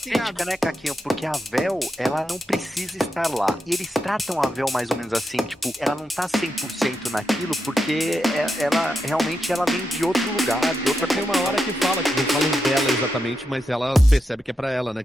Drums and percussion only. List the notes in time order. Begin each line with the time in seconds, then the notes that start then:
0.03 closed hi-hat
0.15 kick, closed hi-hat
0.27 closed hi-hat
0.39 open hi-hat
0.51 closed hi-hat
0.63 kick, closed hi-hat
0.74 closed hi-hat
0.86 open hi-hat
0.98 closed hi-hat
1.10 kick, closed hi-hat
1.22 closed hi-hat
1.34 open hi-hat
1.46 closed hi-hat
1.58 kick, closed hi-hat
1.70 closed hi-hat
1.82 open hi-hat
1.93 closed hi-hat
2.05 kick, closed hi-hat
2.17 closed hi-hat
2.29 open hi-hat
2.41 closed hi-hat
2.53 kick, closed hi-hat
2.65 closed hi-hat
2.77 open hi-hat
2.89 closed hi-hat
3.01 kick, closed hi-hat
3.13 closed hi-hat
3.24 open hi-hat
3.36 closed hi-hat
3.48 kick, closed hi-hat
3.60 closed hi-hat
3.72 open hi-hat
3.84 closed hi-hat
3.96 kick, closed hi-hat
4.08 closed hi-hat
4.20 open hi-hat
4.32 closed hi-hat
4.43 kick, closed hi-hat
4.55 closed hi-hat
4.67 open hi-hat
4.79 closed hi-hat
4.91 kick, closed hi-hat
5.03 closed hi-hat
5.15 open hi-hat
5.27 closed hi-hat
5.39 kick, closed hi-hat
5.51 closed hi-hat
5.63 open hi-hat
5.74 closed hi-hat
5.86 kick, closed hi-hat
5.98 closed hi-hat
6.10 open hi-hat
6.22 closed hi-hat
6.34 kick, snare, closed hi-hat
6.46 closed hi-hat
6.58 open hi-hat
6.70 closed hi-hat
6.82 kick, snare, closed hi-hat
6.93 closed hi-hat
7.05 open hi-hat
7.17 closed hi-hat
7.29 kick, snare, closed hi-hat
7.41 closed hi-hat
7.53 open hi-hat
7.65 closed hi-hat
7.77 kick, snare, closed hi-hat
7.89 closed hi-hat
8.01 open hi-hat
8.12 closed hi-hat
8.24 kick, snare, closed hi-hat
8.36 closed hi-hat
8.48 open hi-hat
8.60 closed hi-hat
8.72 kick, snare, closed hi-hat
8.84 closed hi-hat
8.96 open hi-hat
9.08 closed hi-hat
9.20 kick, snare, closed hi-hat
9.32 closed hi-hat
9.43 open hi-hat
9.55 closed hi-hat
9.67 kick, snare, closed hi-hat
9.79 closed hi-hat
9.91 open hi-hat
10.03 closed hi-hat
10.15 kick, snare, closed hi-hat
10.27 closed hi-hat
10.39 snare, open hi-hat
10.51 closed hi-hat
10.63 kick, snare, closed hi-hat
10.74 closed hi-hat
10.86 snare, open hi-hat
10.98 closed hi-hat
11.10 kick, snare, closed hi-hat
11.22 closed hi-hat
11.34 snare, open hi-hat
11.46 closed hi-hat
11.58 kick, snare, closed hi-hat
11.70 closed hi-hat
11.82 snare, open hi-hat
11.93 closed hi-hat
12.05 kick, snare, closed hi-hat
12.17 snare, closed hi-hat
12.29 snare, open hi-hat
12.41 snare, closed hi-hat
12.53 kick, snare, closed hi-hat
12.65 snare, closed hi-hat
12.77 snare, open hi-hat
12.89 snare, closed hi-hat
13.96 kick, closed hi-hat, crash, shaker
14.08 closed hi-hat, shaker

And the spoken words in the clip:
crítica, né, Caquinho? Porque a Vel, ela não precisa estar lá. E eles tratam a Vel mais ou menos assim, tipo, ela não tá 100% naquilo, porque é- ela realmente ela vem de outro lugar, de outra Tem uma hora que fala, não falam dela exatamente, mas ela percebe que é pra ela, né?